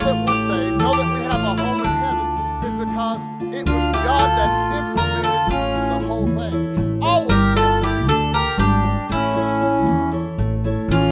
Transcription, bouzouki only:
0.00 F4
0.27 G4
0.79 A4
0.93 G4
1.31 F4
1.57 E4
1.78 E4
1.84 D4
3.66 F4
3.93 G4
4.19 A4
4.97 A#4
5.23 A4
5.50 F4
7.29 A#4
7.56 A4
7.83 G4
8.09 A4
8.34 A#4
8.59 G4
9.12 E4
10.91 F4

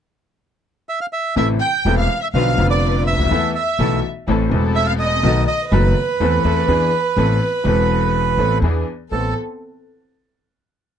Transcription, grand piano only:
1.36 A1 A2 C3 E3 A3 E4
1.85 E1 E2 C3 E3 A3 E4
2.35 B1 B2 D3 F3 B3 F4
2.57 F1 F2 D3 F3 B3 F4
3.13 C#2
3.19 D2
3.25 D#2
3.31 E2 E3 A3 B3 A4
3.79 B1 B2 E3 A3 B3 A4
4.28 A1 A2 E3 A3 C4 A4
4.50 E1 E2 E3 A3 C4
4.54 A4
5.23 B1 B2 D#3 A3 B3 F#4
5.72 F#1 F#2 D#3 A3 B3 F#4
6.20 E2 E3 A3 C4 A4
6.45 E2 E3 A3 C4 A4
6.68 E2 E3 B3 D4 G#4
7.17 A1 A2 E3 B3 C4 A4
7.64 E1 E2 E3 B3 C4
7.68 A4
8.38 A1 A2 E3 B3 C4 A4
8.64 E2 E3 B3 D4 G#4
9.12 A1 B3 C4 A4

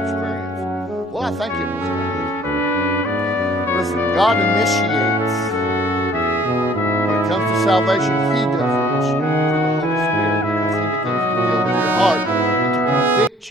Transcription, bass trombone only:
Already playing: F#2
1.20 F#2
1.51 E2
1.82 F#2
2.13 E2
2.44 D2
2.74 F#2
3.05 G#2
3.36 F#2
3.67 F2
4.27 G#2
4.89 A2
5.50 F#2
6.13 E2
6.45 B2
6.75 G#2
7.37 A2
7.98 C#3
8.59 B2
8.90 C#3
9.21 D#3
9.83 E3
10.13 G#2
10.43 G#2
11.04 B2
11.34 A#2
11.65 B2
11.95 A#2
12.27 G#2
12.57 B2
12.88 C#3
13.18 B2

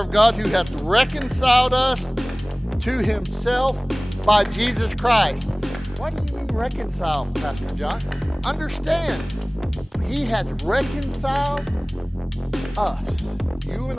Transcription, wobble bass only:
Already playing: F1
1.31 F1
2.39 F#1
2.61 A#1
3.04 F#1
4.77 F#1
6.28 A#1
6.49 F#1
8.22 F#1
9.30 G#1
9.73 F#1
9.95 F1
11.67 F1
13.18 G#1
13.40 F1

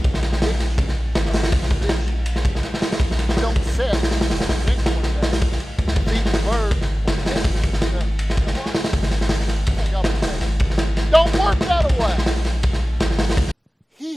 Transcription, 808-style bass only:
0.04 A#1
1.15 G#1
1.52 A#1
3.00 A#1
3.75 A#1
4.30 F1
4.49 A#1
5.79 C#2
5.96 G#1
7.08 F#1
7.44 G#1
8.93 G#1
9.68 G#1
10.23 D#1
10.41 G#1
11.71 B1
11.90 A#1
13.00 G#1
13.37 A#1

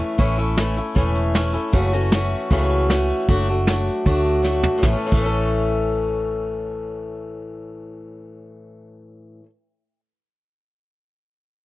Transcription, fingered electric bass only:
0.19 A1
0.96 E1
1.73 F#1
2.51 C#2
3.28 F#1
4.06 D2
4.83 A1
5.12 A1

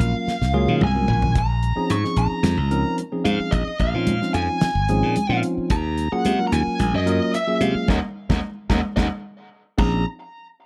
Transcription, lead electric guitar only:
Already playing: F5
0.84 G#5
1.39 A#5
1.91 C#6
2.19 A#5
3.25 F5
3.52 D#5
3.81 F5
4.34 G#5
5.71 A#5
6.13 F#5
6.47 A#5
6.52 G#5
6.96 D#5
7.35 E5
7.62 F5
7.90 D#5 F#5 A#5
8.31 D#5 F#5 A#5
8.70 D#5 F#5 A#5
8.96 D#5 F#5 A#5
9.79 A#5

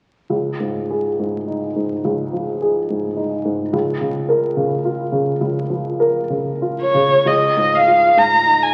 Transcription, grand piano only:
0.30 C#2
0.60 G#2
0.90 G#4
1.19 G#2
1.48 D#4
1.76 G#2
2.04 C#2
2.33 F3
2.62 G#4
2.90 G#2
3.17 D#4
3.45 G#2
3.73 C#2
4.01 C#3
4.29 A#4
4.56 C#3
4.85 F4
5.12 C#3
5.41 C#2
5.70 F3
6.00 A#4
6.30 C#3
6.62 F4
6.94 C#3
7.26 C#2
7.57 G#2
7.87 F4
8.17 G#2
8.46 D#4

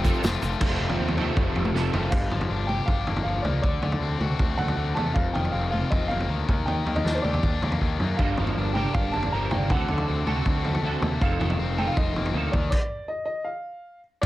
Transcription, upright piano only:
Already playing: G5
2.10 F5
2.67 G5
2.86 F5
3.23 F5
3.42 D5
3.62 D5
4.58 F#5
4.95 A5
5.14 F5
5.33 G5
5.52 F5
5.70 F5
5.90 D#5
6.08 F5
6.66 G5
6.96 D#5
7.15 C5
7.22 D5
8.16 F5
8.74 G5
8.94 F5
9.12 A5
9.32 A#5
9.51 G5
9.71 F#5
11.22 F5
11.78 G5
11.87 F5
11.97 D#5
12.52 D5
12.71 D5
13.08 D#5
13.25 D#5
13.44 F5
14.21 D5

